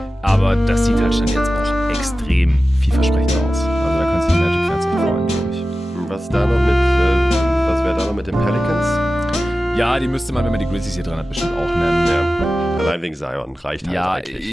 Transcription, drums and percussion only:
0, 0, Header, 1, 2, 480
1, 0, Start_track
1, 0, Tempo, 1006711
1, 123, Time_signature, 4, 2, 24, 8
1, 3483, Tempo, 1018676
1, 6137, End_track
2, 0, Start_track
2, 0, Title_t, "Drums"
2, 128, Note_on_c, 9, 25, 29
2, 128, Note_on_c, 9, 38, 24
2, 176, Note_off_c, 9, 38, 0
2, 603, Note_off_c, 9, 25, 0
2, 603, Note_on_c, 9, 25, 34
2, 603, Note_on_c, 9, 38, 38
2, 603, Note_on_c, 9, 44, 52
2, 651, Note_off_c, 9, 38, 0
2, 651, Note_off_c, 9, 44, 0
2, 921, Note_on_c, 9, 38, 24
2, 968, Note_off_c, 9, 38, 0
2, 1082, Note_off_c, 9, 25, 0
2, 1082, Note_on_c, 9, 25, 29
2, 1564, Note_off_c, 9, 25, 0
2, 1564, Note_on_c, 9, 25, 31
2, 1564, Note_on_c, 9, 38, 44
2, 1564, Note_on_c, 9, 44, 53
2, 1612, Note_off_c, 9, 38, 0
2, 1612, Note_off_c, 9, 44, 0
2, 2042, Note_off_c, 9, 25, 0
2, 2042, Note_on_c, 9, 25, 27
2, 2042, Note_on_c, 9, 38, 25
2, 2089, Note_off_c, 9, 38, 0
2, 2522, Note_off_c, 9, 25, 0
2, 2522, Note_on_c, 9, 25, 34
2, 2522, Note_on_c, 9, 38, 37
2, 2522, Note_on_c, 9, 44, 54
2, 2569, Note_off_c, 9, 38, 0
2, 2569, Note_off_c, 9, 44, 0
2, 3004, Note_off_c, 9, 25, 0
2, 3004, Note_on_c, 9, 25, 31
2, 3484, Note_off_c, 9, 25, 0
2, 3484, Note_on_c, 9, 25, 30
2, 3484, Note_on_c, 9, 38, 41
2, 3484, Note_on_c, 9, 44, 45
2, 3531, Note_off_c, 9, 38, 0
2, 3531, Note_off_c, 9, 44, 0
2, 3802, Note_on_c, 9, 38, 24
2, 3849, Note_off_c, 9, 38, 0
2, 3960, Note_off_c, 9, 25, 0
2, 3960, Note_on_c, 9, 25, 28
2, 4437, Note_off_c, 9, 25, 0
2, 4437, Note_on_c, 9, 25, 32
2, 4437, Note_on_c, 9, 38, 41
2, 4437, Note_on_c, 9, 44, 48
2, 4485, Note_off_c, 9, 38, 0
2, 4485, Note_off_c, 9, 44, 0
2, 4917, Note_off_c, 9, 25, 0
2, 4917, Note_on_c, 9, 25, 39
2, 5397, Note_off_c, 9, 25, 0
2, 5397, Note_on_c, 9, 25, 37
2, 5397, Note_on_c, 9, 38, 38
2, 5397, Note_on_c, 9, 44, 52
2, 5444, Note_off_c, 9, 38, 0
2, 5444, Note_off_c, 9, 44, 0
2, 5718, Note_on_c, 9, 38, 25
2, 5765, Note_off_c, 9, 38, 0
2, 5881, Note_off_c, 9, 25, 0
2, 5881, Note_on_c, 9, 25, 32
2, 6137, Note_off_c, 9, 25, 0
2, 6137, End_track
0, 0, End_of_file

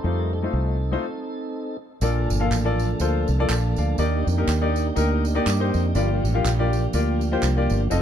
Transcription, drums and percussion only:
0, 0, Header, 1, 2, 480
1, 0, Start_track
1, 0, Key_signature, -2, "major"
1, 0, Tempo, 491803
1, 44, Time_signature, 4, 2, 24, 8
1, 7818, End_track
2, 0, Start_track
2, 0, Title_t, "Drums"
2, 1964, Note_on_c, 9, 54, 86
2, 2062, Note_off_c, 9, 54, 0
2, 2246, Note_on_c, 9, 54, 72
2, 2344, Note_off_c, 9, 54, 0
2, 2459, Note_on_c, 9, 39, 81
2, 2459, Note_on_c, 9, 54, 92
2, 2556, Note_off_c, 9, 39, 0
2, 2556, Note_off_c, 9, 54, 0
2, 2727, Note_on_c, 9, 54, 59
2, 2825, Note_off_c, 9, 54, 0
2, 2924, Note_on_c, 9, 54, 83
2, 3021, Note_off_c, 9, 54, 0
2, 3199, Note_on_c, 9, 54, 52
2, 3296, Note_off_c, 9, 54, 0
2, 3412, Note_on_c, 9, 39, 102
2, 3412, Note_on_c, 9, 54, 97
2, 3510, Note_off_c, 9, 39, 0
2, 3510, Note_off_c, 9, 54, 0
2, 3674, Note_on_c, 9, 54, 52
2, 3772, Note_off_c, 9, 54, 0
2, 3884, Note_on_c, 9, 54, 77
2, 3982, Note_off_c, 9, 54, 0
2, 4172, Note_on_c, 9, 54, 61
2, 4269, Note_off_c, 9, 54, 0
2, 4378, Note_on_c, 9, 39, 88
2, 4378, Note_on_c, 9, 54, 81
2, 4476, Note_off_c, 9, 39, 0
2, 4476, Note_off_c, 9, 54, 0
2, 4644, Note_on_c, 9, 54, 62
2, 4742, Note_off_c, 9, 54, 0
2, 4845, Note_on_c, 9, 54, 83
2, 4943, Note_off_c, 9, 54, 0
2, 5121, Note_on_c, 9, 54, 57
2, 5219, Note_off_c, 9, 54, 0
2, 5338, Note_on_c, 9, 39, 102
2, 5338, Note_on_c, 9, 54, 93
2, 5436, Note_off_c, 9, 39, 0
2, 5436, Note_off_c, 9, 54, 0
2, 5601, Note_on_c, 9, 54, 54
2, 5698, Note_off_c, 9, 54, 0
2, 5807, Note_on_c, 9, 54, 77
2, 5904, Note_off_c, 9, 54, 0
2, 6099, Note_on_c, 9, 54, 66
2, 6196, Note_off_c, 9, 54, 0
2, 6300, Note_on_c, 9, 39, 87
2, 6300, Note_on_c, 9, 54, 93
2, 6398, Note_off_c, 9, 39, 0
2, 6398, Note_off_c, 9, 54, 0
2, 6568, Note_on_c, 9, 54, 57
2, 6666, Note_off_c, 9, 54, 0
2, 6766, Note_on_c, 9, 54, 92
2, 6864, Note_off_c, 9, 54, 0
2, 7038, Note_on_c, 9, 54, 51
2, 7135, Note_off_c, 9, 54, 0
2, 7250, Note_on_c, 9, 39, 97
2, 7250, Note_on_c, 9, 54, 96
2, 7348, Note_off_c, 9, 39, 0
2, 7348, Note_off_c, 9, 54, 0
2, 7512, Note_on_c, 9, 54, 53
2, 7609, Note_off_c, 9, 54, 0
2, 7718, Note_on_c, 9, 54, 90
2, 7816, Note_off_c, 9, 54, 0
2, 7818, End_track
0, 0, End_of_file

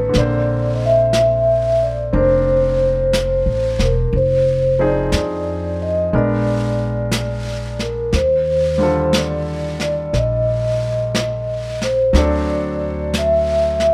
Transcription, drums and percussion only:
0, 0, Header, 1, 2, 480
1, 0, Start_track
1, 0, Tempo, 998336
1, 70, Time_signature, 4, 2, 24, 8
1, 6700, End_track
2, 0, Start_track
2, 0, Title_t, "Drums"
2, 65, Note_on_c, 9, 25, 26
2, 65, Note_on_c, 9, 38, 23
2, 113, Note_off_c, 9, 38, 0
2, 544, Note_off_c, 9, 25, 0
2, 544, Note_on_c, 9, 25, 26
2, 544, Note_on_c, 9, 38, 33
2, 544, Note_on_c, 9, 44, 38
2, 592, Note_off_c, 9, 38, 0
2, 592, Note_off_c, 9, 44, 0
2, 1024, Note_off_c, 9, 25, 0
2, 1024, Note_on_c, 9, 25, 26
2, 1506, Note_off_c, 9, 25, 0
2, 1506, Note_on_c, 9, 25, 27
2, 1506, Note_on_c, 9, 38, 36
2, 1506, Note_on_c, 9, 44, 40
2, 1554, Note_off_c, 9, 38, 0
2, 1554, Note_off_c, 9, 44, 0
2, 1823, Note_on_c, 9, 38, 23
2, 1871, Note_off_c, 9, 38, 0
2, 1978, Note_off_c, 9, 25, 0
2, 1978, Note_on_c, 9, 25, 34
2, 2462, Note_off_c, 9, 25, 0
2, 2462, Note_on_c, 9, 25, 24
2, 2462, Note_on_c, 9, 38, 34
2, 2462, Note_on_c, 9, 44, 34
2, 2510, Note_off_c, 9, 38, 0
2, 2510, Note_off_c, 9, 44, 0
2, 2944, Note_off_c, 9, 25, 0
2, 2944, Note_on_c, 9, 25, 27
2, 3421, Note_off_c, 9, 25, 0
2, 3421, Note_on_c, 9, 25, 32
2, 3421, Note_on_c, 9, 38, 35
2, 3421, Note_on_c, 9, 44, 45
2, 3469, Note_off_c, 9, 38, 0
2, 3469, Note_off_c, 9, 44, 0
2, 3747, Note_on_c, 9, 38, 20
2, 3795, Note_off_c, 9, 38, 0
2, 3907, Note_off_c, 9, 25, 0
2, 3907, Note_on_c, 9, 25, 30
2, 3907, Note_on_c, 9, 38, 24
2, 3955, Note_off_c, 9, 38, 0
2, 4389, Note_off_c, 9, 25, 0
2, 4389, Note_on_c, 9, 25, 27
2, 4389, Note_on_c, 9, 38, 33
2, 4389, Note_on_c, 9, 44, 42
2, 4437, Note_off_c, 9, 38, 0
2, 4437, Note_off_c, 9, 44, 0
2, 4710, Note_on_c, 9, 38, 22
2, 4758, Note_off_c, 9, 38, 0
2, 4874, Note_off_c, 9, 25, 0
2, 4874, Note_on_c, 9, 25, 30
2, 4874, Note_on_c, 9, 38, 22
2, 4922, Note_off_c, 9, 38, 0
2, 5359, Note_off_c, 9, 25, 0
2, 5359, Note_on_c, 9, 25, 28
2, 5359, Note_on_c, 9, 38, 37
2, 5359, Note_on_c, 9, 44, 41
2, 5407, Note_off_c, 9, 38, 0
2, 5407, Note_off_c, 9, 44, 0
2, 5681, Note_on_c, 9, 38, 23
2, 5729, Note_off_c, 9, 38, 0
2, 5839, Note_off_c, 9, 25, 0
2, 5839, Note_on_c, 9, 25, 32
2, 5839, Note_on_c, 9, 38, 24
2, 5887, Note_off_c, 9, 38, 0
2, 6316, Note_off_c, 9, 25, 0
2, 6316, Note_on_c, 9, 25, 29
2, 6316, Note_on_c, 9, 38, 35
2, 6316, Note_on_c, 9, 44, 45
2, 6364, Note_off_c, 9, 38, 0
2, 6364, Note_off_c, 9, 44, 0
2, 6634, Note_on_c, 9, 38, 22
2, 6682, Note_off_c, 9, 38, 0
2, 6700, Note_off_c, 9, 25, 0
2, 6700, End_track
0, 0, End_of_file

